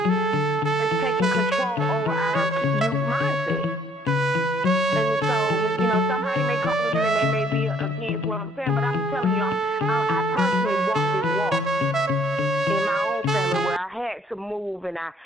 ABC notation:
X:1
M:4/4
L:1/16
Q:1/4=105
K:Dlyd
V:1 name="Trumpet"
A4 A4 B2 c2 A2 B2 | c c2 e c6 z2 B4 | c4 A4 A3 c3 d2 | e4 z8 G4 |
A4 A4 B2 c2 A2 B2 | c c2 e c8 A2 G2 |]
V:2 name="Clean electric guitar" clef=bass
F,2 D,2 D,2 E,2 F, F,2 z D,2 E,2 | E,2 C,2 C,2 D,2 E, E,2 z C,2 E,2 | F,2 D,2 D,2 E,2 F, F,2 z D,2 E,2 | E,2 C,2 C,2 D,2 E, E,2 z C,2 E,2 |
F,2 z2 D,2 E,2 F, F,2 z D,2 E,2 | E,2 C,2 C,2 D,2 E, z3 C,2 E,2 |]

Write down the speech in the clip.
is taking control over our youth mindsets. And so, you know, somebody may call in and they may be against what I'm saying, but I'm telling you, I'm, I, I personally walk this walk in my own family where I had to move and I